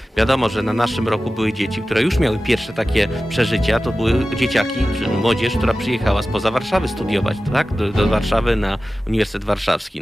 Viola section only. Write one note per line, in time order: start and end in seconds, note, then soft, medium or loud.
0.16 0.40 A3 soft
0.16 0.40 A4 soft
0.42 0.50 C#3 soft
0.42 0.50 C#4 soft
0.91 1.14 A3 soft
0.91 1.14 A4 soft
1.15 1.23 C#3 soft
1.15 1.23 C#4 soft
1.40 1.48 F#3 soft
1.40 1.48 F#4 soft
1.63 1.86 A3 soft
1.63 1.86 A4 soft
1.88 1.97 C#3 soft
1.88 1.96 C#4 soft
2.13 2.36 B3 soft
2.13 2.36 G#4 medium
2.37 2.45 E3 soft
2.37 2.46 B3 soft
2.86 3.08 B3 medium
2.86 3.08 G#4 medium
3.09 3.17 E3 soft
3.09 3.17 B3 soft
3.34 3.43 G#3 soft
3.34 3.42 E4 medium
3.59 3.82 B3 medium
3.59 3.82 G#4 medium
3.84 3.92 E3 medium
3.84 3.93 B3 medium
4.09 4.31 A3 medium
4.09 4.31 F#4 medium
4.34 4.42 C#3 medium
4.34 4.43 A3 medium
4.82 5.04 A3 medium
4.82 5.04 F#4 medium
5.06 5.14 C#3 medium
5.06 5.14 A3 medium
5.31 5.39 F#3 medium
5.31 5.39 C#4 medium
5.55 5.77 A3 medium
5.55 5.76 F#4 medium
5.79 5.87 C#3 medium
5.79 5.87 A3 medium
6.02 6.24 B3 medium
6.02 6.24 F#4 medium
6.26 6.34 F#3 soft
6.26 6.34 B3 soft
6.75 6.97 B3 medium
6.75 6.97 F#4 medium
6.98 7.06 F#3 soft
6.98 7.07 B3 soft
7.22 7.31 G#3 soft
7.22 7.30 D#4 soft
7.47 7.69 B3 medium
7.47 7.70 F#4 medium
7.71 7.79 F#3 medium
7.71 7.79 B3 medium
7.94 8.22 A3 medium
7.94 8.22 F#4 medium